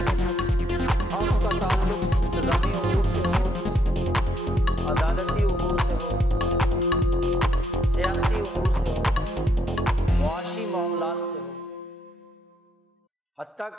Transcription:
Already playing: synth drone F3 F4, ambient pad F4 C5 C6
0.08 acid bass F#3, kick, clap, closed hi-hat, shaker
0.18 analog synth bass F#1, acid bass F#3, closed hi-hat, shaker
0.29 acid bass F3, open hi-hat
0.38 analog synth bass F#1, acid bass F#3, closed hi-hat, high woodblock, shaker
0.49 acid bass F3, synth drone G#4, kick, closed hi-hat, shaker
0.59 analog synth bass F1, acid bass F3, closed hi-hat, shaker
0.69 analog synth bass F1, acid bass F4, open hi-hat
0.79 analog synth bass F1, acid bass C4, closed hi-hat, shaker
0.90 acid bass F4, kick, clap, closed hi-hat, shaker
1.00 analog synth bass F1, acid bass F#3, closed hi-hat, high woodblock, shaker
1.10 acid bass F3, open hi-hat
1.20 analog synth bass F1, acid bass F4, closed hi-hat, shaker
1.31 acid bass F#3, kick, closed hi-hat, shaker
1.41 analog synth bass F1, acid bass F3, closed hi-hat, shaker
1.51 analog synth bass F1, acid bass F4, open hi-hat, high woodblock
1.61 analog synth bass F1, acid bass G#3, closed hi-hat, shaker
1.71 acid bass F#3, kick, clap, closed hi-hat, shaker
1.82 analog synth bass F1, acid bass F#3, clap, closed hi-hat, shaker
1.92 acid bass F3, open hi-hat
2.02 analog synth bass D#1, acid bass F#3, closed hi-hat, shaker
2.12 acid bass F3, kick, closed hi-hat, high woodblock, shaker
2.22 analog synth bass D#1, acid bass F3, closed hi-hat, shaker
2.33 analog synth bass D#1, acid bass F4, open hi-hat
2.43 analog synth bass D#1, acid bass C4, closed hi-hat, shaker
2.53 acid bass F4, kick, clap, closed hi-hat, shaker
2.63 analog synth bass G#1, acid bass F#3, closed hi-hat, high woodblock, shaker
2.73 acid bass F3, open hi-hat
2.84 analog synth bass G#1, acid bass F4, closed hi-hat, shaker
2.94 acid bass F#3, kick, closed hi-hat, shaker
3.04 analog synth bass G#1, acid bass F3, closed hi-hat, shaker
3.14 analog synth bass F1, acid bass D#3, open hi-hat
3.24 analog synth bass F1, acid bass F3, closed hi-hat, high woodblock, shaker
3.35 acid bass C4, kick, clap, closed hi-hat, shaker
3.45 analog synth bass F1, acid bass F#3, closed hi-hat, shaker
3.55 acid bass F3, open hi-hat
3.65 analog synth bass F1, acid bass G#3, closed hi-hat, shaker
3.75 synth drone F4, kick, closed hi-hat
3.84 analog synth bass F1, ambient pad D#6, closed hi-hat
3.96 analog synth bass F1, open hi-hat
4.06 analog synth bass F1, closed hi-hat
4.16 kick, clap, closed hi-hat, high woodblock
4.27 analog synth bass F1, closed hi-hat
4.37 open hi-hat
4.47 analog synth bass F1, closed hi-hat
4.57 kick, closed hi-hat
4.67 analog synth bass F1, closed hi-hat, high woodblock
4.78 analog synth bass F1, open hi-hat
4.88 analog synth bass F1, closed hi-hat
4.98 kick, clap, closed hi-hat
5.08 analog synth bass F1, clap, closed hi-hat
5.18 open hi-hat
5.29 analog synth bass D#1, closed hi-hat, high woodblock
5.39 kick, closed hi-hat
5.49 analog synth bass D#1, closed hi-hat
5.59 analog synth bass D#1, open hi-hat
5.69 analog synth bass D#1, closed hi-hat
5.80 kick, clap, closed hi-hat, high woodblock
5.90 analog synth bass G#1, closed hi-hat
6.00 open hi-hat
6.10 analog synth bass G#1, closed hi-hat
6.20 kick, closed hi-hat
6.31 analog synth bass G#1, closed hi-hat
6.41 analog synth bass F1, open hi-hat, high woodblock
6.51 analog synth bass F1, closed hi-hat
6.61 kick, clap, closed hi-hat
6.71 analog synth bass F#1, closed hi-hat
6.82 open hi-hat
6.92 analog synth bass F#1, closed hi-hat, high woodblock
7.02 synth drone G#3, kick, closed hi-hat
7.12 analog synth bass F1, closed hi-hat
7.22 analog synth bass F1, open hi-hat
7.33 analog synth bass F1, closed hi-hat
7.43 kick, clap, closed hi-hat
7.53 analog synth bass F1, closed hi-hat, high woodblock
7.63 open hi-hat
7.73 analog synth bass F1, closed hi-hat
7.84 kick, closed hi-hat
7.94 analog synth bass F1, closed hi-hat
8.04 analog synth bass F1, open hi-hat, high woodblock
8.14 analog synth bass F1, closed hi-hat
8.24 kick, clap, closed hi-hat
8.35 analog synth bass F1, clap, closed hi-hat
8.45 open hi-hat
8.55 analog synth bass D#1, closed hi-hat
8.65 kick, closed hi-hat, high woodblock
8.75 analog synth bass D#1, clap, closed hi-hat
8.86 analog synth bass D#1, open hi-hat
8.96 analog synth bass D#1, closed hi-hat
9.06 kick, clap, closed hi-hat
9.16 analog synth bass G#1, closed hi-hat, high woodblock
9.27 open hi-hat
9.37 analog synth bass G#1, closed hi-hat
9.47 kick, closed hi-hat
9.57 analog synth bass F1, closed hi-hat
9.67 analog synth bass F1, open hi-hat
9.77 analog synth bass F1, closed hi-hat, high woodblock
9.88 kick, clap, closed hi-hat
9.98 analog synth bass F1, closed hi-hat
10.08 analog synth bass F1, acid bass F3, ambient pad F4, kick, crash
10.14 ambient pad C5
10.41 ambient pad C6

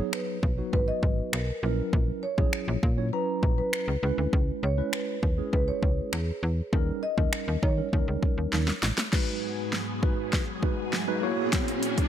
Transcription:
Already playing: tine electric piano F#3 B3, marimba C#5
0.00 tine electric piano D#4 G#4
0.13 marimba B4, finger snap
0.43 fm bass B1, kick
0.58 tine electric piano F#3 B3 D#4 F#4
0.73 fm bass G#1, marimba B4, kick
0.88 marimba D#5
1.03 fm bass G#1, kick
1.33 fm bass B1, marimba A#4, finger snap
1.63 fm bass A#1, tine electric piano F#3 C#4 E4 A#4
1.93 fm bass A#1, kick
2.23 marimba C#5
2.38 fm bass A#1, tine electric piano F#3 C#4 E4 G#4, kick
2.53 finger snap
2.68 fm bass A#1
2.83 fm bass A#2, kick
2.98 tine electric piano F#3 C#4 E4 C#5
3.13 tine electric piano F#3 C#4 E4 A#5, marimba B4
3.43 fm bass A#1, kick
3.58 marimba B4
3.73 marimba B4, finger snap
3.88 fm bass C#2
4.03 fm bass C#2, tine electric piano G#3 C#4 E4 B4
4.18 fm bass D2
4.33 fm bass C#2, kick
4.63 fm bass C#2, marimba C#5
4.78 tine electric piano G#3 C#4 E4 B4
4.93 marimba B4, finger snap
5.23 fm bass D#2, kick
5.38 tine electric piano G#3 C#4 E4 G#4
5.53 fm bass C#2, marimba B4, kick
5.68 marimba C#5
5.83 fm bass C#2, kick
6.13 fm bass E2, marimba G#4, finger snap
6.43 fm bass E2
6.73 fm bass D#2, tine electric piano G3 C#4 D#4 A#4, kick
7.03 marimba D#5
7.18 fm bass D#2, tine electric piano G3 C#4 D#4 A#4, kick
7.33 finger snap
7.48 fm bass D#2
7.63 fm bass D#3, marimba C#5, kick
7.78 tine electric piano G3 C#4 D#4 A#4
7.93 fm bass D#2, tine electric piano G3 C#4 D#4 A#4, kick
8.08 fm bass C#2
8.23 kick
8.38 fm bass D#2
8.53 fm bass D#2, snare
8.68 snare
8.83 fm bass A1, snare
8.98 snare
9.13 string machine G#2 F#3 B3 G#4, tine electric piano G#3 D#4 F#4 B4, kick, snare, crash, riser
9.73 snare
10.03 tine electric piano G#3 D#4 F#4 B4, kick
10.33 kick, snare
10.63 tine electric piano G#3 D#4 F#4 B4, kick
10.93 snare
11.08 tine electric piano G#3 D#4 F#4 B4
11.22 string machine A#2 E4, tine electric piano A#3 E4 F#4 C#5
11.53 kick, snare, closed hi-hat
11.68 closed hi-hat
11.83 closed hi-hat
11.98 kick, closed hi-hat

